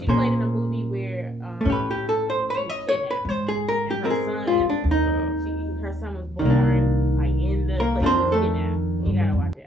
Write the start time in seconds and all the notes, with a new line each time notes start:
0.07 A#2 A#3 C#4 G#4 C5
1.61 A3
1.65 A2 C#4
1.70 G4 B4
1.91 G4
2.09 A4
2.30 C5
2.50 C#5
2.70 D#5
2.89 C#5
3.11 B4
3.25 G#2 C5
3.48 G#4
3.69 A#4
3.91 G4
4.04 G#3 C4 A#4
4.10 G#4
4.47 F4
4.59 muted upright bass stroke
4.70 D4
4.84 D#2
4.91 D#4
6.39 C2 D#3
6.45 A#3
6.50 D4
7.80 A#3 A#4
8.00 F2 D#3 A3
8.04 C4 D4 C5
8.32 A3 A4
9.06 G2
9.33 F2